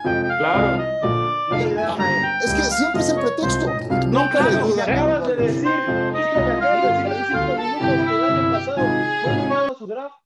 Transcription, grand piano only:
X:1
M:4/4
L:1/16
Q:1/4=124
K:Fm
V:1 name="Grand piano" clef=bass
[F,,C,F,A,F]2 z2 [C,,C,F,A,F]2 z2 [B,,,B,,=D,F,B,F]2 z2 [F,,,F,,D,F,B,F]2 z/2 =E,,/2 F,,/2 _G,,/2 | [G,,,G,,D,G,B,G]2 z2 [D,,D,G,B,G]2 z2 [F,,C,F,A,F]2 z2 [C,,C,F,A,F]2 z/2 =A,,,/2 B,,,/2 =B,,,/2 | [C,,C,F,G,F]2 z2 [G,,,G,,C,F,G,F]2 z2 [C,,C,=E,G,=E]2 z2 [G,,,G,,C,E,G,E]2 z2 | [F,,C,F,A,F]2 z2 [C,,C,F,A,F]2 z2 [G,,,G,,=D,G,=B,F]2 z2 [=D,,D,G,B,F]2 z2 |
[G,,,G,,C,=E,G,=E]2 z2 [G,,,G,,C,E,G,E]2 z2 [A,,,A,,C,F,A,F]2 z2 [A,,,A,,C,F,A,F]2 z2 |]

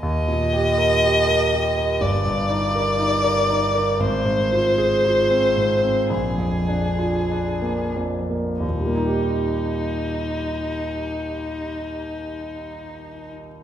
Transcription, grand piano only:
X:1
M:4/4
L:1/16
Q:1/4=54
K:Eb
V:1 name="Grand piano"
E,, B,, G B G B G B G,,, G,, E B E B E B | A,,, A,, F A F C A,, C B,,, F,, D F D B, F,, B, | [E,,B,,G,B,EG]16 |]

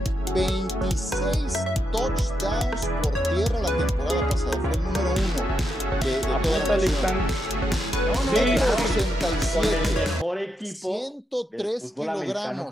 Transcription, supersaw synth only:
X:1
M:4/4
L:1/16
Q:"Swing 16ths" 1/4=141
K:F#m
V:1 name="Supersaw synth"
[CFGAe]3 [CFGAe]4 [CFGAf]2 z [CFGAc]3 [CFGAe] z2 | [DEGBe]3 [DEGBe]4 [DEGBf]2 z [DEGBd]3 [DEGBe] z2 | [C^EGBd]3 [CEGBd]4 [CEGB^e]2 z2 [CEGBd]3 [CEGBc]2 | [CFGAe]3 [CFGAe]4 [CFGAf]2 z [CFGAc]3 [CFGAe] z2 |
[CFGAe]3 [CFGAe]4 [CFGAf]2 z [CFGAc]3 [CFGAe] z2 | [DEGBe]3 [DEGBe]4 [DEGBf]2 z [DEGBd]3 [DEGBe] z2 |]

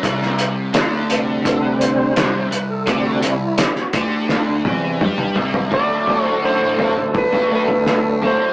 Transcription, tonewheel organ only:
X:1
M:4/4
L:1/16
Q:1/4=84
K:Dmix
V:1 name="Tonewheel organ"
B2 z6 A B c4 B A | G F E3 F G2 z8 | [F,A,DA]16 |]
V:2 name="Tonewheel organ" clef=bass
z6 [C,G,C]6 z4 | [C,G,C]2 z8 [C,G,C]2 z4 | z16 |]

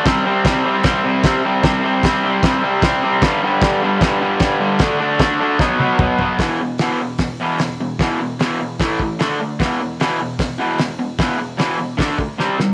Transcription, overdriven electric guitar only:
X:1
M:4/4
L:1/8
Q:1/4=151
K:Em
V:1 name="Overdriven electric guitar" clef=bass
[C,G,C] [C,G,C] [C,G,C] [C,G,C] [C,G,C] [C,G,C] [C,G,C] [C,G,C] | [C,G,C] [C,G,C] [C,G,C] [C,G,C] [C,G,C] [C,G,C] [C,G,C] [C,G,C] | [G,,D,G,] [G,,D,G,] [G,,D,G,] [G,,D,G,] [G,,D,G,] [G,,D,G,] [G,,D,G,] [G,,D,G,] | [D,A,D] [D,A,D] [D,A,D] [D,A,D] [B,,F,B,] [B,,F,B,] [B,,F,B,] [B,,F,B,] |
[E,,B,,E,] [E,,B,,] [E,,B,,E,] [E,,B,,] [E,,B,,] [E,,B,,E,] [E,,B,,] [E,,B,,] | [E,,B,,E,] [E,,B,,] [E,,B,,E,] [E,,B,,] [A,,E,A,] [A,,E,] [D,A,D] [D,A,] | [E,,B,,E,] [E,,B,,] [E,,B,,E,] [E,,B,,] [E,,B,,] [E,,B,,E,] [E,,B,,] [E,,B,,] | [E,,B,,E,] [E,,B,,] [E,,B,,E,] [E,,B,,] [D,A,D] [D,A,] [C,G,C] [C,G,] |]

